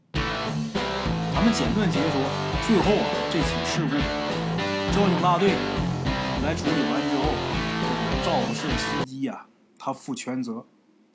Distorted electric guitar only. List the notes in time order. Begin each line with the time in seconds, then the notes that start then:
0.15 A2 E3 A3
0.47 muted distorted electric guitar stroke
0.75 C3 G3 C4
1.05 A2 E3
1.34 E3 B3 E4
1.65 A2 E3
1.93 G2 D3 G3
2.52 A2 E3 A3
2.82 D3 A3 D4
3.40 E3 B3 E4
3.70 muted distorted electric guitar stroke
3.98 D3 A3 D4
4.28 A2 E3
4.58 G3 D4 G4
4.87 F2 C3 F3
5.18 muted distorted electric guitar stroke
5.47 G2 D3 G3
5.77 F2 C3
6.05 C3 G3 C4
6.35 F2 C3
6.64 D3 A3 D4
7.22 F2 C3 F3
7.51 A2 E3 A3
8.12 C3 G3 C4
8.40 muted distorted electric guitar stroke
8.68 A2 E3 A3
8.99 F2 C3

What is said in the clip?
咱们简短解说，最后啊，这起事故，交警大队来处理完之后，这个肇事司机呀，他负全责，